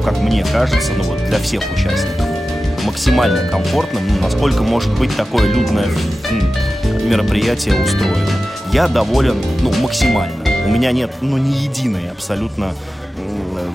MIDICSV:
0, 0, Header, 1, 6, 480
1, 0, Start_track
1, 0, Tempo, 579710
1, 606, Time_signature, 4, 2, 24, 8
1, 10426, End_track
2, 0, Start_track
2, 0, Title_t, "Lead electric guitar"
2, 0, Program_c, 0, 29
2, 605, Note_on_c, 0, 74, 88
2, 1054, Note_off_c, 0, 74, 0
2, 1335, Note_on_c, 0, 75, 93
2, 1562, Note_off_c, 0, 75, 0
2, 1565, Note_on_c, 0, 74, 95
2, 2541, Note_off_c, 0, 74, 0
2, 2544, Note_on_c, 0, 73, 78
2, 2662, Note_off_c, 0, 73, 0
2, 2675, Note_on_c, 0, 71, 71
2, 2774, Note_on_c, 0, 74, 81
2, 2781, Note_off_c, 0, 71, 0
2, 3702, Note_off_c, 0, 74, 0
2, 4455, Note_on_c, 0, 72, 100
2, 4903, Note_off_c, 0, 72, 0
2, 5171, Note_on_c, 0, 75, 83
2, 5421, Note_off_c, 0, 75, 0
2, 5429, Note_on_c, 0, 74, 80
2, 6382, Note_off_c, 0, 74, 0
2, 6386, Note_on_c, 0, 72, 83
2, 6524, Note_off_c, 0, 72, 0
2, 6524, Note_on_c, 0, 74, 81
2, 6648, Note_off_c, 0, 74, 0
2, 6648, Note_on_c, 0, 76, 90
2, 7590, Note_off_c, 0, 76, 0
2, 8293, Note_on_c, 0, 77, 67
2, 8435, Note_off_c, 0, 77, 0
2, 8664, Note_on_c, 0, 77, 76
2, 8885, Note_off_c, 0, 77, 0
2, 10426, End_track
3, 0, Start_track
3, 0, Title_t, "Reed electric piano"
3, 0, Program_c, 1, 4
3, 0, Note_on_c, 1, 58, 75
3, 0, Note_on_c, 1, 62, 64
3, 0, Note_on_c, 1, 65, 68
3, 0, Note_on_c, 1, 68, 65
3, 0, Note_on_c, 1, 72, 84
3, 0, Note_on_c, 1, 80, 58
3, 103, Note_off_c, 1, 80, 0
3, 118, Note_on_c, 1, 77, 62
3, 329, Note_off_c, 1, 62, 0
3, 330, Note_off_c, 1, 58, 0
3, 330, Note_off_c, 1, 65, 0
3, 331, Note_off_c, 1, 68, 0
3, 334, Note_off_c, 1, 72, 0
3, 345, Note_off_c, 1, 77, 0
3, 349, Note_on_c, 1, 75, 61
3, 580, Note_off_c, 1, 75, 0
3, 587, Note_on_c, 1, 58, 61
3, 589, Note_on_c, 1, 65, 57
3, 589, Note_on_c, 1, 67, 58
3, 592, Note_on_c, 1, 63, 57
3, 592, Note_on_c, 1, 74, 71
3, 1206, Note_off_c, 1, 58, 0
3, 1207, Note_off_c, 1, 65, 0
3, 1207, Note_off_c, 1, 67, 0
3, 1208, Note_off_c, 1, 63, 0
3, 1208, Note_off_c, 1, 74, 0
3, 1804, Note_on_c, 1, 58, 62
3, 1808, Note_on_c, 1, 65, 58
3, 1810, Note_on_c, 1, 63, 53
3, 1811, Note_on_c, 1, 67, 58
3, 1815, Note_on_c, 1, 77, 69
3, 2259, Note_off_c, 1, 58, 0
3, 2261, Note_off_c, 1, 65, 0
3, 2262, Note_off_c, 1, 63, 0
3, 2262, Note_off_c, 1, 67, 0
3, 2264, Note_off_c, 1, 77, 0
3, 2538, Note_on_c, 1, 62, 62
3, 2538, Note_on_c, 1, 65, 56
3, 2540, Note_on_c, 1, 59, 65
3, 2541, Note_on_c, 1, 74, 72
3, 2543, Note_on_c, 1, 69, 62
3, 3144, Note_off_c, 1, 62, 0
3, 3144, Note_off_c, 1, 65, 0
3, 3145, Note_off_c, 1, 59, 0
3, 3145, Note_off_c, 1, 74, 0
3, 3146, Note_off_c, 1, 69, 0
3, 3497, Note_on_c, 1, 58, 77
3, 3498, Note_on_c, 1, 62, 77
3, 3501, Note_on_c, 1, 72, 91
3, 3502, Note_on_c, 1, 65, 76
3, 3504, Note_on_c, 1, 68, 78
3, 3693, Note_off_c, 1, 58, 0
3, 3693, Note_off_c, 1, 62, 0
3, 3695, Note_off_c, 1, 65, 0
3, 3695, Note_off_c, 1, 72, 0
3, 3697, Note_off_c, 1, 68, 0
3, 3736, Note_on_c, 1, 65, 68
3, 3737, Note_on_c, 1, 58, 78
3, 3738, Note_on_c, 1, 72, 81
3, 3741, Note_on_c, 1, 62, 68
3, 3744, Note_on_c, 1, 68, 64
3, 4186, Note_off_c, 1, 65, 0
3, 4187, Note_off_c, 1, 58, 0
3, 4187, Note_off_c, 1, 72, 0
3, 4189, Note_off_c, 1, 62, 0
3, 4190, Note_off_c, 1, 68, 0
3, 4470, Note_on_c, 1, 57, 64
3, 4473, Note_on_c, 1, 67, 57
3, 4474, Note_on_c, 1, 60, 61
3, 4476, Note_on_c, 1, 64, 60
3, 4480, Note_on_c, 1, 72, 66
3, 5070, Note_off_c, 1, 57, 0
3, 5072, Note_off_c, 1, 60, 0
3, 5072, Note_off_c, 1, 67, 0
3, 5073, Note_off_c, 1, 64, 0
3, 5075, Note_off_c, 1, 72, 0
3, 5659, Note_on_c, 1, 64, 59
3, 5661, Note_on_c, 1, 57, 67
3, 5661, Note_on_c, 1, 60, 58
3, 5663, Note_on_c, 1, 67, 58
3, 5668, Note_on_c, 1, 69, 73
3, 6107, Note_off_c, 1, 64, 0
3, 6108, Note_off_c, 1, 57, 0
3, 6108, Note_off_c, 1, 60, 0
3, 6109, Note_off_c, 1, 67, 0
3, 6112, Note_off_c, 1, 69, 0
3, 6375, Note_on_c, 1, 58, 65
3, 6379, Note_on_c, 1, 67, 60
3, 6380, Note_on_c, 1, 62, 59
3, 6382, Note_on_c, 1, 64, 61
3, 6382, Note_on_c, 1, 72, 71
3, 6981, Note_off_c, 1, 58, 0
3, 6983, Note_off_c, 1, 67, 0
3, 6984, Note_off_c, 1, 62, 0
3, 6985, Note_off_c, 1, 64, 0
3, 6985, Note_off_c, 1, 72, 0
3, 7561, Note_on_c, 1, 62, 66
3, 7561, Note_on_c, 1, 64, 70
3, 7564, Note_on_c, 1, 58, 74
3, 7566, Note_on_c, 1, 67, 68
3, 7570, Note_on_c, 1, 72, 80
3, 7806, Note_on_c, 1, 79, 62
3, 8016, Note_off_c, 1, 62, 0
3, 8016, Note_off_c, 1, 64, 0
3, 8017, Note_off_c, 1, 58, 0
3, 8018, Note_off_c, 1, 67, 0
3, 8020, Note_off_c, 1, 72, 0
3, 8032, Note_off_c, 1, 79, 0
3, 8039, Note_on_c, 1, 74, 60
3, 8267, Note_off_c, 1, 74, 0
3, 8286, Note_on_c, 1, 65, 65
3, 8287, Note_on_c, 1, 56, 71
3, 8287, Note_on_c, 1, 72, 80
3, 8288, Note_on_c, 1, 63, 66
3, 8291, Note_on_c, 1, 67, 62
3, 8431, Note_off_c, 1, 56, 0
3, 8431, Note_off_c, 1, 63, 0
3, 8431, Note_off_c, 1, 65, 0
3, 8431, Note_off_c, 1, 72, 0
3, 8433, Note_off_c, 1, 67, 0
3, 8655, Note_on_c, 1, 72, 72
3, 8656, Note_on_c, 1, 63, 63
3, 8657, Note_on_c, 1, 67, 65
3, 8658, Note_on_c, 1, 65, 63
3, 8661, Note_on_c, 1, 56, 69
3, 8880, Note_off_c, 1, 72, 0
3, 8881, Note_off_c, 1, 63, 0
3, 8882, Note_off_c, 1, 65, 0
3, 8882, Note_off_c, 1, 67, 0
3, 8884, Note_off_c, 1, 56, 0
3, 10426, End_track
4, 0, Start_track
4, 0, Title_t, "Fretless electric bass"
4, 0, Program_c, 2, 35
4, 0, Note_on_c, 2, 34, 71
4, 101, Note_off_c, 2, 34, 0
4, 124, Note_on_c, 2, 36, 67
4, 341, Note_off_c, 2, 36, 0
4, 362, Note_on_c, 2, 38, 73
4, 580, Note_off_c, 2, 38, 0
4, 609, Note_on_c, 2, 39, 84
4, 727, Note_off_c, 2, 39, 0
4, 727, Note_on_c, 2, 34, 86
4, 956, Note_off_c, 2, 34, 0
4, 965, Note_on_c, 2, 34, 77
4, 1196, Note_off_c, 2, 34, 0
4, 1463, Note_on_c, 2, 43, 85
4, 1686, Note_off_c, 2, 43, 0
4, 1812, Note_on_c, 2, 39, 80
4, 1934, Note_off_c, 2, 39, 0
4, 2047, Note_on_c, 2, 39, 78
4, 2273, Note_off_c, 2, 39, 0
4, 2535, Note_on_c, 2, 35, 89
4, 2664, Note_off_c, 2, 35, 0
4, 2664, Note_on_c, 2, 41, 90
4, 2888, Note_off_c, 2, 41, 0
4, 2910, Note_on_c, 2, 41, 70
4, 3131, Note_off_c, 2, 41, 0
4, 3390, Note_on_c, 2, 41, 88
4, 3489, Note_off_c, 2, 41, 0
4, 3494, Note_on_c, 2, 34, 90
4, 3718, Note_off_c, 2, 34, 0
4, 3737, Note_on_c, 2, 34, 79
4, 3859, Note_off_c, 2, 34, 0
4, 3993, Note_on_c, 2, 32, 76
4, 4208, Note_off_c, 2, 32, 0
4, 4456, Note_on_c, 2, 33, 90
4, 4597, Note_on_c, 2, 40, 92
4, 4609, Note_off_c, 2, 33, 0
4, 4816, Note_off_c, 2, 40, 0
4, 4839, Note_on_c, 2, 40, 78
4, 5057, Note_off_c, 2, 40, 0
4, 5310, Note_on_c, 2, 36, 83
4, 5532, Note_off_c, 2, 36, 0
4, 5660, Note_on_c, 2, 33, 85
4, 5780, Note_off_c, 2, 33, 0
4, 5896, Note_on_c, 2, 43, 76
4, 6119, Note_off_c, 2, 43, 0
4, 6371, Note_on_c, 2, 36, 93
4, 6508, Note_off_c, 2, 36, 0
4, 6508, Note_on_c, 2, 43, 89
4, 6730, Note_off_c, 2, 43, 0
4, 6745, Note_on_c, 2, 43, 74
4, 6969, Note_off_c, 2, 43, 0
4, 7224, Note_on_c, 2, 40, 85
4, 7447, Note_off_c, 2, 40, 0
4, 7570, Note_on_c, 2, 36, 77
4, 7693, Note_off_c, 2, 36, 0
4, 7810, Note_on_c, 2, 40, 76
4, 8034, Note_off_c, 2, 40, 0
4, 8289, Note_on_c, 2, 29, 85
4, 8432, Note_off_c, 2, 29, 0
4, 8661, Note_on_c, 2, 29, 80
4, 8884, Note_off_c, 2, 29, 0
4, 10426, End_track
5, 0, Start_track
5, 0, Title_t, "Muted fretless electric bass strokes"
5, 1941, Note_on_c, 9, 29, 31
5, 2024, Note_off_c, 9, 29, 0
5, 10426, End_track
6, 0, Start_track
6, 0, Title_t, "Drums"
6, 16, Note_on_c, 9, 51, 53
6, 99, Note_off_c, 9, 51, 0
6, 122, Note_on_c, 9, 51, 62
6, 205, Note_off_c, 9, 51, 0
6, 257, Note_on_c, 9, 51, 50
6, 258, Note_on_c, 9, 36, 70
6, 339, Note_off_c, 9, 51, 0
6, 340, Note_off_c, 9, 36, 0
6, 365, Note_on_c, 9, 44, 74
6, 372, Note_on_c, 9, 38, 102
6, 448, Note_off_c, 9, 44, 0
6, 455, Note_off_c, 9, 38, 0
6, 494, Note_on_c, 9, 51, 55
6, 577, Note_off_c, 9, 51, 0
6, 604, Note_on_c, 9, 51, 71
6, 606, Note_on_c, 9, 36, 100
6, 687, Note_off_c, 9, 51, 0
6, 689, Note_off_c, 9, 36, 0
6, 736, Note_on_c, 9, 51, 48
6, 744, Note_on_c, 9, 38, 28
6, 819, Note_off_c, 9, 51, 0
6, 827, Note_off_c, 9, 38, 0
6, 845, Note_on_c, 9, 44, 74
6, 928, Note_off_c, 9, 44, 0
6, 979, Note_on_c, 9, 51, 52
6, 1062, Note_off_c, 9, 51, 0
6, 1086, Note_on_c, 9, 51, 66
6, 1093, Note_on_c, 9, 38, 89
6, 1169, Note_off_c, 9, 51, 0
6, 1176, Note_off_c, 9, 38, 0
6, 1223, Note_on_c, 9, 51, 62
6, 1306, Note_off_c, 9, 51, 0
6, 1329, Note_on_c, 9, 44, 76
6, 1412, Note_off_c, 9, 44, 0
6, 1462, Note_on_c, 9, 36, 75
6, 1465, Note_on_c, 9, 51, 56
6, 1545, Note_off_c, 9, 36, 0
6, 1547, Note_off_c, 9, 51, 0
6, 1572, Note_on_c, 9, 51, 68
6, 1655, Note_off_c, 9, 51, 0
6, 1706, Note_on_c, 9, 51, 51
6, 1789, Note_off_c, 9, 51, 0
6, 1813, Note_on_c, 9, 36, 70
6, 1816, Note_on_c, 9, 44, 77
6, 1824, Note_on_c, 9, 38, 30
6, 1896, Note_off_c, 9, 36, 0
6, 1899, Note_off_c, 9, 44, 0
6, 1907, Note_off_c, 9, 38, 0
6, 1949, Note_on_c, 9, 51, 57
6, 2032, Note_off_c, 9, 51, 0
6, 2056, Note_on_c, 9, 51, 77
6, 2139, Note_off_c, 9, 51, 0
6, 2187, Note_on_c, 9, 36, 70
6, 2196, Note_on_c, 9, 51, 53
6, 2270, Note_off_c, 9, 36, 0
6, 2278, Note_off_c, 9, 51, 0
6, 2295, Note_on_c, 9, 44, 77
6, 2303, Note_on_c, 9, 38, 95
6, 2378, Note_off_c, 9, 44, 0
6, 2386, Note_off_c, 9, 38, 0
6, 2425, Note_on_c, 9, 51, 58
6, 2508, Note_off_c, 9, 51, 0
6, 2535, Note_on_c, 9, 36, 97
6, 2537, Note_on_c, 9, 51, 77
6, 2618, Note_off_c, 9, 36, 0
6, 2620, Note_off_c, 9, 51, 0
6, 2669, Note_on_c, 9, 51, 58
6, 2752, Note_off_c, 9, 51, 0
6, 2777, Note_on_c, 9, 44, 69
6, 2860, Note_off_c, 9, 44, 0
6, 2911, Note_on_c, 9, 51, 56
6, 2994, Note_off_c, 9, 51, 0
6, 3017, Note_on_c, 9, 51, 76
6, 3024, Note_on_c, 9, 38, 97
6, 3099, Note_off_c, 9, 51, 0
6, 3107, Note_off_c, 9, 38, 0
6, 3150, Note_on_c, 9, 51, 62
6, 3233, Note_off_c, 9, 51, 0
6, 3258, Note_on_c, 9, 44, 75
6, 3266, Note_on_c, 9, 38, 32
6, 3341, Note_off_c, 9, 44, 0
6, 3348, Note_off_c, 9, 38, 0
6, 3388, Note_on_c, 9, 36, 76
6, 3389, Note_on_c, 9, 51, 58
6, 3396, Note_on_c, 9, 38, 28
6, 3470, Note_off_c, 9, 36, 0
6, 3471, Note_off_c, 9, 51, 0
6, 3479, Note_off_c, 9, 38, 0
6, 3497, Note_on_c, 9, 51, 75
6, 3580, Note_off_c, 9, 51, 0
6, 3627, Note_on_c, 9, 51, 58
6, 3710, Note_off_c, 9, 51, 0
6, 3732, Note_on_c, 9, 44, 81
6, 3735, Note_on_c, 9, 36, 71
6, 3815, Note_off_c, 9, 44, 0
6, 3818, Note_off_c, 9, 36, 0
6, 3869, Note_on_c, 9, 51, 52
6, 3952, Note_off_c, 9, 51, 0
6, 3979, Note_on_c, 9, 51, 68
6, 4062, Note_off_c, 9, 51, 0
6, 4109, Note_on_c, 9, 36, 68
6, 4110, Note_on_c, 9, 51, 53
6, 4192, Note_off_c, 9, 36, 0
6, 4193, Note_off_c, 9, 51, 0
6, 4215, Note_on_c, 9, 44, 78
6, 4222, Note_on_c, 9, 38, 95
6, 4298, Note_off_c, 9, 44, 0
6, 4305, Note_off_c, 9, 38, 0
6, 4349, Note_on_c, 9, 51, 54
6, 4432, Note_off_c, 9, 51, 0
6, 4453, Note_on_c, 9, 51, 69
6, 4456, Note_on_c, 9, 36, 101
6, 4536, Note_off_c, 9, 51, 0
6, 4539, Note_off_c, 9, 36, 0
6, 4586, Note_on_c, 9, 51, 49
6, 4669, Note_off_c, 9, 51, 0
6, 4690, Note_on_c, 9, 44, 78
6, 4773, Note_off_c, 9, 44, 0
6, 4825, Note_on_c, 9, 51, 52
6, 4833, Note_on_c, 9, 38, 28
6, 4908, Note_off_c, 9, 51, 0
6, 4916, Note_off_c, 9, 38, 0
6, 4930, Note_on_c, 9, 51, 66
6, 4938, Note_on_c, 9, 38, 99
6, 5013, Note_off_c, 9, 51, 0
6, 5020, Note_off_c, 9, 38, 0
6, 5062, Note_on_c, 9, 51, 55
6, 5145, Note_off_c, 9, 51, 0
6, 5172, Note_on_c, 9, 44, 80
6, 5255, Note_off_c, 9, 44, 0
6, 5299, Note_on_c, 9, 51, 50
6, 5306, Note_on_c, 9, 36, 74
6, 5382, Note_off_c, 9, 51, 0
6, 5389, Note_off_c, 9, 36, 0
6, 5412, Note_on_c, 9, 51, 72
6, 5495, Note_off_c, 9, 51, 0
6, 5549, Note_on_c, 9, 51, 52
6, 5632, Note_off_c, 9, 51, 0
6, 5657, Note_on_c, 9, 36, 72
6, 5657, Note_on_c, 9, 44, 75
6, 5665, Note_on_c, 9, 38, 29
6, 5740, Note_off_c, 9, 36, 0
6, 5740, Note_off_c, 9, 44, 0
6, 5748, Note_off_c, 9, 38, 0
6, 5789, Note_on_c, 9, 51, 59
6, 5872, Note_off_c, 9, 51, 0
6, 5898, Note_on_c, 9, 51, 68
6, 5981, Note_off_c, 9, 51, 0
6, 6026, Note_on_c, 9, 51, 54
6, 6027, Note_on_c, 9, 36, 67
6, 6109, Note_off_c, 9, 51, 0
6, 6110, Note_off_c, 9, 36, 0
6, 6136, Note_on_c, 9, 44, 82
6, 6144, Note_on_c, 9, 38, 102
6, 6219, Note_off_c, 9, 44, 0
6, 6227, Note_off_c, 9, 38, 0
6, 6265, Note_on_c, 9, 51, 59
6, 6348, Note_off_c, 9, 51, 0
6, 6372, Note_on_c, 9, 51, 75
6, 6373, Note_on_c, 9, 36, 100
6, 6455, Note_off_c, 9, 36, 0
6, 6455, Note_off_c, 9, 51, 0
6, 6505, Note_on_c, 9, 51, 57
6, 6512, Note_on_c, 9, 38, 27
6, 6588, Note_off_c, 9, 51, 0
6, 6595, Note_off_c, 9, 38, 0
6, 6612, Note_on_c, 9, 44, 73
6, 6695, Note_off_c, 9, 44, 0
6, 6744, Note_on_c, 9, 51, 62
6, 6752, Note_on_c, 9, 38, 29
6, 6827, Note_off_c, 9, 51, 0
6, 6834, Note_off_c, 9, 38, 0
6, 6847, Note_on_c, 9, 51, 78
6, 6854, Note_on_c, 9, 38, 91
6, 6929, Note_off_c, 9, 51, 0
6, 6937, Note_off_c, 9, 38, 0
6, 6980, Note_on_c, 9, 51, 64
6, 7062, Note_off_c, 9, 51, 0
6, 7086, Note_on_c, 9, 44, 87
6, 7169, Note_off_c, 9, 44, 0
6, 7223, Note_on_c, 9, 36, 78
6, 7224, Note_on_c, 9, 51, 59
6, 7305, Note_off_c, 9, 36, 0
6, 7307, Note_off_c, 9, 51, 0
6, 7331, Note_on_c, 9, 51, 74
6, 7413, Note_off_c, 9, 51, 0
6, 7459, Note_on_c, 9, 51, 58
6, 7467, Note_on_c, 9, 38, 27
6, 7542, Note_off_c, 9, 51, 0
6, 7550, Note_off_c, 9, 38, 0
6, 7568, Note_on_c, 9, 44, 75
6, 7569, Note_on_c, 9, 36, 69
6, 7575, Note_on_c, 9, 38, 30
6, 7651, Note_off_c, 9, 44, 0
6, 7652, Note_off_c, 9, 36, 0
6, 7658, Note_off_c, 9, 38, 0
6, 7696, Note_on_c, 9, 51, 58
6, 7779, Note_off_c, 9, 51, 0
6, 7805, Note_on_c, 9, 51, 76
6, 7888, Note_off_c, 9, 51, 0
6, 7937, Note_on_c, 9, 51, 59
6, 7939, Note_on_c, 9, 36, 69
6, 8020, Note_off_c, 9, 51, 0
6, 8022, Note_off_c, 9, 36, 0
6, 8047, Note_on_c, 9, 44, 79
6, 8054, Note_on_c, 9, 38, 98
6, 8129, Note_off_c, 9, 44, 0
6, 8137, Note_off_c, 9, 38, 0
6, 8175, Note_on_c, 9, 51, 57
6, 8258, Note_off_c, 9, 51, 0
6, 8288, Note_on_c, 9, 36, 91
6, 8295, Note_on_c, 9, 38, 77
6, 8371, Note_off_c, 9, 36, 0
6, 8377, Note_off_c, 9, 38, 0
6, 8659, Note_on_c, 9, 36, 94
6, 8660, Note_on_c, 9, 49, 78
6, 8742, Note_off_c, 9, 36, 0
6, 8743, Note_off_c, 9, 49, 0
6, 10426, End_track
0, 0, End_of_file